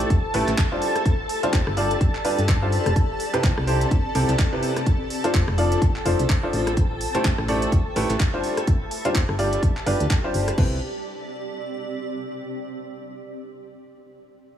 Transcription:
Already playing: A3 E4 G4 A4 D5 E5 A5 B5
0.00 closed hi-hat
0.10 E1, kick, closed hi-hat
0.34 A1 A3 E4 G4 A4 B4, open hi-hat
0.48 A1, clap, closed hi-hat
0.58 kick, clap, closed hi-hat
0.72 G3 D4 F4 G4 C5
0.82 G4, open hi-hat
0.94 D5, cross-stick, closed hi-hat
1.06 kick, closed hi-hat
1.25 A5
1.29 open hi-hat
1.43 G3 D4 F4 G4 C5, closed hi-hat
1.53 G1, kick, clap, closed hi-hat
1.67 G1, cross-stick
1.77 G3 D4 F4 G4 D5, open hi-hat
1.91 closed hi-hat
2.01 kick, closed hi-hat
2.15 clap
2.24 G3 D4 F4 G4 B4, open hi-hat
2.38 G2, closed hi-hat
2.48 kick, clap, closed hi-hat
2.62 G3 D4 F4 G4 C5
2.72 open hi-hat
2.86 F1, cross-stick, closed hi-hat
2.96 C4, kick, closed hi-hat
3.20 open hi-hat
3.33 C3 C4 E4 G4 B4, closed hi-hat
3.44 C2, kick, clap, closed hi-hat
3.57 C2, cross-stick
3.67 C3 C4 E4 G4 C5, open hi-hat
3.81 closed hi-hat
3.91 G1, kick, closed hi-hat
4.15 C2 C3 C4 E4 G4 A4, open hi-hat
4.29 C2, clap, closed hi-hat
4.39 kick, clap, closed hi-hat
4.53 C3 C4 E4 G4 B4
4.63 open hi-hat
4.76 cross-stick, closed hi-hat
4.86 F4, kick, closed hi-hat
5.03 G5
5.10 open hi-hat
5.24 F3 D4 F4 A4 C5, closed hi-hat
5.30 C5
5.34 F1, kick, clap, closed hi-hat
5.48 F1, cross-stick
5.58 F3 D4 F4 A4 D5, open hi-hat
5.72 closed hi-hat
5.82 kick, closed hi-hat
5.96 clap
6.05 F1 F3 D4 F4 A4 C5, open hi-hat
6.19 C2, closed hi-hat
6.29 kick, clap, closed hi-hat
6.43 F3 D4 F4 A4 C5
6.53 A1, open hi-hat
6.67 cross-stick, closed hi-hat
6.77 A4, kick, closed hi-hat
6.96 E5
7.01 open hi-hat
7.15 A3 E4 G4 A4 C5, closed hi-hat
7.25 A1, kick, clap, closed hi-hat
7.38 A1, cross-stick
7.48 A3 E4 G4 A4 D5, open hi-hat
7.62 closed hi-hat
7.72 E1, kick, closed hi-hat
7.96 A1 A3 E4 G4 A4 B4, open hi-hat
8.10 A1, clap, closed hi-hat
8.20 kick, clap, closed hi-hat
8.34 G3 D4 F4 G4 C5
8.44 G4, open hi-hat
8.57 cross-stick, closed hi-hat
8.67 kick, closed hi-hat
8.86 D5 A5
8.91 open hi-hat
9.05 G3 D4 F4 G4 C5, closed hi-hat
9.15 G1, kick, clap, closed hi-hat
9.29 G1, cross-stick
9.39 G3 D4 F4 G4 D5, open hi-hat
9.53 closed hi-hat
9.63 kick, closed hi-hat
9.77 clap
9.86 G1 G3 D4 F4 G4 B4, open hi-hat
10.00 D2, closed hi-hat
10.10 kick, clap, closed hi-hat
10.24 G3 D4 F4 G4 C5
10.34 G1, open hi-hat
10.48 cross-stick, closed hi-hat
10.58 C2 C4 E4 G4 B4, kick, crash
10.66 G4
10.73 D5

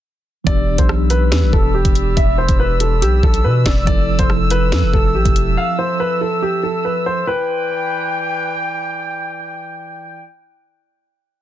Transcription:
0.44 E1 E3 B3 D4 G4 D5 B5 E6, kick, closed hi-hat
0.49 G4
0.78 B1 C5, kick, closed hi-hat
0.89 cross-stick
1.10 B4, closed hi-hat
1.32 E2, snare, closed hi-hat
1.42 B1
1.53 E1 A4, kick
1.74 G4
1.85 E1, kick, closed hi-hat
1.95 closed hi-hat
2.17 E1 E5, kick, closed hi-hat
2.38 C5
2.48 E1, kick, closed hi-hat
2.59 B4
2.80 A4, closed hi-hat
3.02 B1 G4, closed hi-hat
3.23 B1 A4, kick
3.34 closed hi-hat
3.44 B2 B4
3.66 E1 D5, kick, snare, closed hi-hat
3.85 F1 F3 C4 E4 A4 D5 E5 A5, kick, closed hi-hat
3.89 A4
4.19 F1 C5, kick, closed hi-hat
4.30 cross-stick
4.50 B4, closed hi-hat
4.72 F2, snare, closed hi-hat
4.83 F1
4.93 F1 A4, kick
5.15 A1 G4
5.25 F1, kick, closed hi-hat
5.36 closed hi-hat
5.47 E1
5.57 F5
5.79 C5
6.00 B4
6.21 A4
6.42 G4
6.63 A4
6.85 B4
7.06 C5
7.27 E3 E4 B4 D5 G5

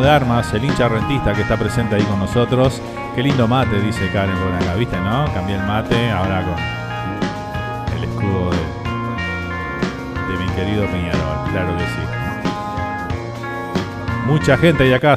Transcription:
Already playing: A#1 F2 A#3 A#4
0.03 D#2 D#3 D#5 G#5 D#6, kick, open hi-hat
0.37 D#4
0.68 C2 G#3, snare, open hi-hat
1.01 D#3 G#4, kick
1.33 A#1 A#4, open hi-hat
1.68 G#4
1.82 G#2
1.99 G#3, snare, open hi-hat
2.32 G#4, kick
2.64 A#1 A#2 C#5 F5 C#6, kick, open hi-hat
2.97 C#4
3.29 G1 A#3, snare, open hi-hat
3.63 A#2 F4, kick
3.95 F2 A#4, open hi-hat
4.28 F4
4.43 C#2
4.60 A#3, snare, open hi-hat
4.93 F4, kick
5.26 D#2 D#3 D#5 G#5 D#6, kick, open hi-hat
5.60 D#4
5.90 C2 G#3, snare, open hi-hat
6.24 D#3 G#4, kick
6.55 A#1 A#4, open hi-hat
6.90 G#4
7.05 G#2
7.22 G#1 G#3, snare, open hi-hat
7.54 A#1 G#4, kick
7.87 A#1 F2 A#2 C#5 F5 C#6, kick, open hi-hat
8.20 C#4
8.52 G1 A#3, snare, open hi-hat
8.85 A#2 F4, kick
9.17 F2 A#4, open hi-hat
9.51 F4
9.66 C#2
9.82 A#3, snare, open hi-hat
10.16 F4, kick
10.48 D#2 D#3 A#4 D#5 G#5 D#6, kick, open hi-hat
10.82 D#4
11.13 C2 G#3, snare, open hi-hat
11.46 D#3 G#4, kick
11.79 A#1 A#4, open hi-hat
12.13 G#4
12.27 G#2
12.45 G#3, snare, open hi-hat
12.77 G#4, kick
13.10 A#1 A#2 C#5 F5 C#6, kick, open hi-hat
13.43 C#4
13.74 G1 A#3, snare, open hi-hat
14.08 A#2 F4, kick
14.40 F2 A#4, open hi-hat
14.75 F4
14.89 C#2

